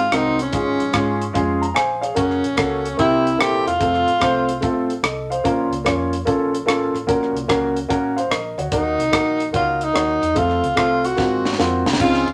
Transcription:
Already playing: G#2 F4
0.12 C2 C4 D#4 F#4 A#4, cross-stick, closed hi-hat
0.38 C#4, cross-stick, closed hi-hat
0.52 G#1 G#2 G#3 C#4 F4 G#4, kick, closed hi-hat
0.80 A#1, closed hi-hat
0.93 G#2 G#3 C#4 F4 G#4, kick, cross-stick, closed hi-hat
1.22 closed hi-hat
1.33 F2 G#3 C#4 F4 G#4, kick, closed hi-hat
1.62 A#5, closed hi-hat
1.75 A#1 C5 F5 G#5, cross-stick, closed hi-hat
2.01 G#4 C#5 F5, cross-stick, closed hi-hat
2.14 F#1 A#3 C#4 F#4 A#4, kick, closed hi-hat
2.31 cross-stick
2.44 A#1, closed hi-hat
2.56 C#2 A#3 C#4 F#4 A4, kick, cross-stick, closed hi-hat
2.85 closed hi-hat
2.97 C2 C3 A#3 C4 E4 G4, kick, closed hi-hat
3.27 closed hi-hat
3.38 A#1 A#3 C4 E4 G4 A4, cross-stick, closed hi-hat
3.67 E1 F4, cross-stick, closed hi-hat
3.79 F1 A3 C4 F4 A4, kick, closed hi-hat
3.94 cross-stick
4.08 closed hi-hat
4.20 C2 A3 C4 F4 C5, kick, cross-stick, closed hi-hat
4.49 closed hi-hat
4.61 A1 A3 C4 F4 A4, kick, closed hi-hat
4.90 closed hi-hat
5.03 C2 A4 D#5, cross-stick, closed hi-hat
5.30 C5 F5, closed hi-hat
5.44 A#1 A#2 A#3 C#4 F4 A#4, kick, closed hi-hat
5.71 C#2, closed hi-hat
5.84 F2 A#3 C#4 F4 C#5, kick, cross-stick, closed hi-hat
6.13 closed hi-hat
6.25 A#3 C#4 F4 A4, kick, closed hi-hat
6.54 closed hi-hat
6.66 A1 A#3 C#4 F4 A4, cross-stick, closed hi-hat
6.94 A1, cross-stick, closed hi-hat
7.07 A#1 A#2 A#3 C#4 F#4 A#4, kick, closed hi-hat
7.23 cross-stick
7.35 C2, closed hi-hat
7.48 C#2 A#3 C#4 F#4 A#4, kick, cross-stick, closed hi-hat
7.76 closed hi-hat
7.88 A1 A#3 C#4 F#4 A#4, kick, closed hi-hat
8.16 C5 F5, closed hi-hat
8.30 A#1 A#4 D#5, cross-stick, closed hi-hat
8.58 D2 F#4 C#5, cross-stick, closed hi-hat
8.71 D#2 D#3 A#3 D#4 F#4 A#4, kick, closed hi-hat
8.99 C2, closed hi-hat
9.12 A#1 A#3 D#4 F#4 A#4, kick, cross-stick, closed hi-hat
9.40 closed hi-hat
9.53 C#2 A#3 D#4 F4 F#4 C#5, kick, closed hi-hat
9.81 D#4, closed hi-hat
9.93 D#2 A#3 D#4 F#4 C#5, cross-stick, closed hi-hat
10.22 E2, cross-stick, closed hi-hat
10.35 F2 A3 C4 F4 A4, kick, closed hi-hat
10.50 cross-stick
10.63 C#2, closed hi-hat
10.76 A3 C4 F4 A4, kick, cross-stick, closed hi-hat
11.04 F#4, closed hi-hat
11.16 G#1 G#2 A#3 C4 F4 F#4, kick, snare
11.45 snare
11.53 snare
11.58 F2 A#3 C4 F4 F#4, snare
11.85 C2, snare
11.93 snare
11.99 C#2 C#3 G#3 C4 C#4 D#4 F4, kick, crash
12.14 snare
12.26 D#2, ride

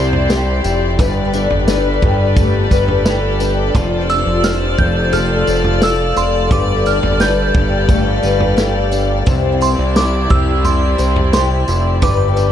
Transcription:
Already playing: C2 C3 C4 E4 G4 C5 D5
0.13 floor tom
0.30 G4, snare, tambourine
0.64 F1 E4, tambourine
0.99 G1 G3 G4 A4 B4 D5, kick, floor tom, tambourine
1.33 D4, tambourine
1.50 G1, floor tom
1.68 B4, snare, tambourine
2.02 G1 G4, kick, floor tom
2.36 A3, kick, floor tom, tambourine
2.71 G1 B4, kick, tambourine
2.88 floor tom
3.06 G4, snare, tambourine
3.40 D4, tambourine
3.75 F1 F3 F4 G4 C5, kick, floor tom, tambourine
3.85 A5
4.09 D4 E6, tambourine
4.26 F1
4.44 C5 F6, snare, tambourine
4.78 F1 A4 G6, kick, floor tom
5.13 A3 F6, floor tom, tambourine
5.35 F5
5.40 A5
5.47 F1 C5, tambourine
5.64 floor tom
5.82 A4 E6, snare, tambourine
6.16 F1 D4 C6, tambourine
6.51 G1 G3 G4 A4 B4 D6, kick, floor tom, tambourine
6.86 D4 F6, tambourine
7.03 G1, floor tom
7.20 B4 G6, snare, tambourine
7.41 F5
7.54 G1 G4, kick, floor tom
7.89 A3, kick, floor tom, tambourine
8.23 G1 B4, tambourine
8.40 floor tom
8.57 G4, snare, tambourine
8.92 D4, tambourine
9.26 C2 C3 C4 E4 C5, kick, floor tom, tambourine
9.35 D5
9.61 E4 C6, tambourine
9.79 C2
9.96 D6, snare, tambourine
10.30 C2 G4 E6, kick, floor tom
10.65 C6, floor tom, tambourine
10.98 C2 C5, tambourine
11.16 floor tom
11.33 G4 C6, snare, tambourine
11.68 F1 E4, tambourine
12.02 G1 G3 G4 A4 B4 D6, kick, floor tom, tambourine
12.14 E5
12.36 D4, tambourine

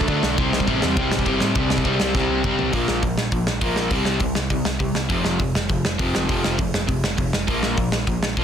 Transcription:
0.01 kick
0.07 D2 D3 A3 D4, kick, ride
0.23 B1, snare
0.37 C2 C3 G3 C4, kick, ride
0.53 C2, snare
0.60 kick
0.67 A1 C3 G3 C4, kick, ride
0.82 E2, snare
0.96 C2 C3 G3 C4, kick, ride
1.11 A1, snare
1.19 kick
1.26 G1 C3 G3 C4, kick, ride
1.40 A2, snare
1.55 C2 C3 G3 C4, kick, ride
1.70 C2, snare
1.78 kick
1.84 C2 C3 G3 C4, kick, ride
2.00 C2, snare
2.15 C2 C3 G3 C4, kick, snare
2.30 C2
2.44 C2 C3 G3 C4, kick, mid tom
2.59 C2, floor tom
2.73 A#1 A#2 F3 A#3, kick, open hi-hat
2.88 A#1, snare
3.02 A#1 A#2 F3, kick, open hi-hat
3.17 A#1, snare
3.32 A#1 A#2 F3, kick, open hi-hat
3.47 A#1, snare
3.61 A#1 A#2 F3 A#3, kick, open hi-hat
3.76 A#1, snare
3.90 C2 C3 G3 C4, kick, open hi-hat
4.05 C2, snare
4.20 C2 C3 G3, kick, open hi-hat
4.35 C2, snare
4.50 C2 C3 G3, kick, open hi-hat
4.65 C2, snare
4.80 C2 C3 G3, kick, open hi-hat
4.94 C2, snare
5.09 F1 F2 C3 F3, kick, open hi-hat
5.24 F1, snare
5.39 F1 F2 C3, kick, open hi-hat
5.54 F1, snare
5.69 F1 F2 C3, kick, open hi-hat
5.85 F1, snare
5.99 F1 F2 C3 F3, kick, open hi-hat
6.15 F1, snare
6.29 F1 F2 C3 F3, kick, open hi-hat
6.44 F1, snare
6.58 F1 F2 C3, kick, open hi-hat
6.74 F1, snare
6.88 F1 F2 C3, kick, open hi-hat
7.04 F1, snare
7.18 F1 F2 C3, kick, open hi-hat
7.33 F1, snare
7.47 A#1 A#2 F3 A#3, kick, open hi-hat
7.63 A#1, snare
7.77 A#1 A#2 F3, kick, open hi-hat
7.91 A#1, snare
8.07 A#1 A#2 F3, kick, open hi-hat
8.23 A#1, snare
8.37 A#1 A#2 F3 A#3, kick, open hi-hat

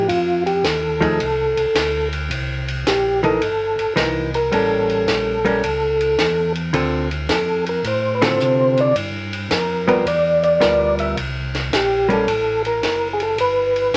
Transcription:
0.08 F2 F4, ride
0.46 G4, ride
0.64 D#2 A4, snare, hi-hat pedal, ride
1.01 F3 A3 D#4 G#4, kick, ride
1.20 C2, ride
1.57 C2, ride
1.75 D2, snare, hi-hat pedal, ride
2.13 ride
2.30 C2, ride
2.68 ride
2.86 A#1 G4, snare, hi-hat pedal, ride
3.23 E3 A#3 D#4 A4, ride
3.41 G1, ride
3.78 G1, ride
3.96 C2 E3 A#3 D#4, snare, hi-hat pedal, ride
4.34 A#4, ride
4.52 A1 G3 A#3 C#4 A4, ride
4.89 ride
5.07 A#1, snare, hi-hat pedal, ride
5.45 G3 A#3 C#4, ride
5.63 C#2, ride
6.01 ride
6.18 E2, snare, hi-hat pedal, ride
6.55 ride
6.73 D2 D3 C4 F4 A4, ride
7.11 ride
7.29 F2 A4, snare, hi-hat pedal, ride
7.66 A#4, ride
7.84 A2 C5, ride
8.15 B4
8.22 D3 C4 F4 A4 C5, snare, ride
8.39 C3, hi-hat pedal
8.77 D5, ride
8.95 G2, ride
9.33 ride
9.51 F2 A#4, snare, hi-hat pedal, ride
9.88 G3 B3 F4 A#4 B4, ride
10.05 E2 D5, ride
10.43 D5, ride
10.60 D2 G3 B3 F4 A#4, snare, hi-hat pedal, ride
10.99 E5, ride
11.16 C2, ride
11.55 snare, ride
11.71 A#1 G4, snare, hi-hat pedal, ride
12.09 G3 A#3 C#4 A4, ride
12.27 A1, ride
12.65 A#4, ride
12.82 F#1, snare, hi-hat pedal, ride
13.13 G#4
13.20 A4, ride
13.37 G1 B4, ride
13.76 ride
13.93 A1

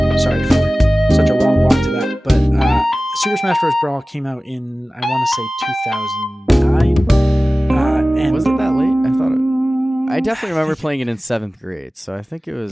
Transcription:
Already playing: F1 G#3 C4 D#4 G4 D#5
0.12 D#5
0.21 closed hi-hat
0.32 C5
0.50 F1 D#5, snare, closed hi-hat
0.80 G#1, kick, closed hi-hat
1.09 D#2 G#3 C4 D#4 G4, closed hi-hat
1.39 G#3 C4 D#4 G4, muted fingered electric bass stroke, closed hi-hat
1.56 F1
1.70 A#4, snare, closed hi-hat
2.00 C5, closed hi-hat
2.30 C2 A#3 D4 D#4 G4, kick, closed hi-hat, crash
2.62 A#5
2.93 C6
3.24 G5
3.52 A#5
5.04 A#5
5.33 C6
5.62 G5
5.93 C6
6.48 C#2 B3 D#4 F4 G#4, kick, snare
6.80 mid tom
6.96 floor tom
7.07 C2 A#3 D#4 D5, kick, crash
7.13 G4
7.70 C4
7.85 D#4
8.46 C4
8.59 C4

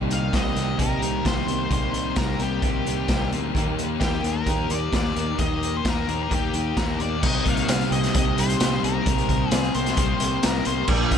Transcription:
Already playing: C2 C3 D#3 G3 A#3 C4 D#4 G4 A#4 G5 A#5 C6
0.10 D#4 F5, closed hi-hat
0.32 C2 C3 D#3 G3 A#3 D#4 D#5, kick, snare, closed hi-hat
0.37 G3 C4 G4
0.55 C2 A#3 C4, snare, closed hi-hat
0.61 G3
0.77 C2 C3 D#3 G3 D#4 G4 A#4, kick, closed hi-hat
0.81 G3 C4 G4
1.00 C2 D#4 G4, closed hi-hat
1.04 G3 C4
1.22 C2 D#3 G3 A#3 D#4, kick, snare, closed hi-hat
1.26 G4 C5
1.47 C2 A#3 C4, closed hi-hat
1.52 G3
1.69 C2 C3 D#3 G3 A#3 C4 D#4 G4 C5, kick, closed hi-hat
1.93 D#4, closed hi-hat
2.15 C2 C3 D#3 G3 A#3 D#4 G4 A#4, kick, snare, closed hi-hat
2.19 C4
2.39 C2 A#3 C4 G4, closed hi-hat
2.43 G3
2.60 C2 C3 D#3 G3 D#4 G4, kick, closed hi-hat
2.64 G3 C4 G4
2.84 C2 G3 C4 D#4 G4, closed hi-hat
2.90 G3
3.07 C2 D#3 G3 A#3 D#4 G4, kick, snare, closed hi-hat
3.31 D2 G3 A#3 C4, closed hi-hat
3.54 D#2 D#3 A#3 D#4 G5 D6, kick, closed hi-hat
3.58 G4
3.79 closed hi-hat
4.00 D#2 D#3 A#3 D#4 G4, kick, snare, closed hi-hat
4.23 D#2 A#3 D#4 A#4, closed hi-hat
4.46 D#2 D#3 A#3 D#4 G4, kick, closed hi-hat
4.51 G4
4.70 D#2 A#3 D#4 G4 D5, closed hi-hat
4.75 A#3
4.92 D#2 D#3 A#3 D#4 D5, kick, snare, closed hi-hat
4.97 G4
5.16 D#2 A#3 D#4, closed hi-hat
5.38 D#2 D#3 A#3 D#5, kick, closed hi-hat
5.42 D#4 G4
5.63 closed hi-hat
5.77 C5
5.85 D#2 D#3 A#3 D#4 G4, kick, snare, closed hi-hat
5.89 D#4 A#4
6.07 D#2 A#3 D#4, closed hi-hat
6.11 A#3
6.23 A#4
6.29 D#2 D#3 A#3 D#4 G4, kick, closed hi-hat
6.33 A#3 D#4 G4
6.54 D#2 A#3 D#4 G4, closed hi-hat
6.58 A#3
6.77 D#2 D#3 A#3 D#4 G4 A#4, kick, snare, closed hi-hat
7.00 D#2 A#3 D#4 D5, closed hi-hat
7.04 A#3
7.22 C2 C3 D#3 G3 C4 D#4 G4 A#4 G5 C6 D#6, kick, crash
7.27 D#5
7.45 C2 A#3 F5, kick, closed hi-hat
7.57 closed hi-hat
7.68 C2 C3 C4, snare, closed hi-hat
7.72 G3 C4
7.81 closed hi-hat
7.91 C2 A#3 D#5, closed hi-hat
8.04 snare, closed hi-hat
8.13 C2 C3 G3 C4 G4 D#5, kick, closed hi-hat
8.37 C2 G3 C4 C5, closed hi-hat
8.49 closed hi-hat
8.60 C2 C3 D#3 G3, snare, closed hi-hat
8.64 C4
8.83 C2 A#3 A#4, closed hi-hat
9.05 C2 C3 D#3 G3, kick, closed hi-hat
9.09 C4
9.18 closed hi-hat
9.29 C2 A#3, kick, closed hi-hat
9.51 C2 C3 G3 C4 G#4, snare, closed hi-hat
9.63 closed hi-hat
9.74 C2 A#3 C5, closed hi-hat
9.86 snare, closed hi-hat
9.96 C2 C3 G3 C4 G4 C5, kick, closed hi-hat
10.20 C2 G3 C4, closed hi-hat
10.43 C2 C3 D#3 G3 C4 A#4, snare, closed hi-hat
10.65 C2 A#3 C5, closed hi-hat
10.88 A#1 A#2 D3 F3 A#3 D4 G#4 D5, kick, crash
11.11 A#1 G#3 F5, kick, closed hi-hat

